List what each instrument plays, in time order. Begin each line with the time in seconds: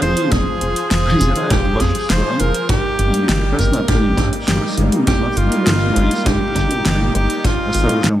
Already playing: supersaw synth F3 F4 G#4 C5
0.02 analog synth bass F1, tenor saxophone C5, closed hi-hat
0.17 closed hi-hat
0.32 analog synth bass F1, tenor saxophone G#4, kick, closed hi-hat
0.61 analog synth bass F1, closed hi-hat
0.76 closed hi-hat
0.91 analog synth bass F1, tenor saxophone G#4, snare, closed hi-hat
1.21 analog synth bass F1, closed hi-hat
1.36 closed hi-hat
1.50 analog synth bass F1, tenor saxophone G4, kick, closed hi-hat
1.80 analog synth bass F2, tenor saxophone G#4, kick, closed hi-hat
1.95 closed hi-hat
2.10 analog synth bass F1, tenor saxophone C5, snare, closed hi-hat
2.40 analog synth bass F1, tenor saxophone A#4, closed hi-hat
2.54 closed hi-hat
2.69 analog synth bass G1, supersaw synth G3 A#3 D#4, tenor saxophone G4, kick, closed hi-hat
2.99 analog synth bass G1, closed hi-hat
3.14 closed hi-hat
3.29 analog synth bass G1, tenor saxophone G4, snare, closed hi-hat
3.59 analog synth bass G1, tenor saxophone A#4, kick, closed hi-hat
3.73 closed hi-hat
3.88 analog synth bass G1, tenor saxophone G4, kick, closed hi-hat
4.17 analog synth bass G2, kick, closed hi-hat
4.33 closed hi-hat
4.48 analog synth bass G1, tenor saxophone G4, snare, closed hi-hat
4.77 analog synth bass G1, closed hi-hat
4.92 closed hi-hat
5.07 analog synth bass G1, tenor saxophone G4, kick, closed hi-hat
5.37 analog synth bass G1, tenor saxophone F4, closed hi-hat
5.52 closed hi-hat
5.66 analog synth bass G1, snare, closed hi-hat
5.96 analog synth bass G1, closed hi-hat
6.11 closed hi-hat
6.26 analog synth bass G1, tenor saxophone G4, kick, closed hi-hat
6.55 analog synth bass G1, kick, closed hi-hat
6.71 closed hi-hat
6.85 analog synth bass G1, snare, closed hi-hat
7.15 analog synth bass G1, tenor saxophone G4, closed hi-hat
7.30 closed hi-hat
7.44 analog synth bass G#1, supersaw synth G#3 C4, tenor saxophone F4, kick, closed hi-hat
7.74 analog synth bass G#1, closed hi-hat
7.89 closed hi-hat
8.04 analog synth bass G#1, tenor saxophone F4, snare, closed hi-hat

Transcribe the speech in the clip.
они презирают вашу страну, и прекрасно понимают, что россиян нужно отстреливать, если они пришли в Украину с оружием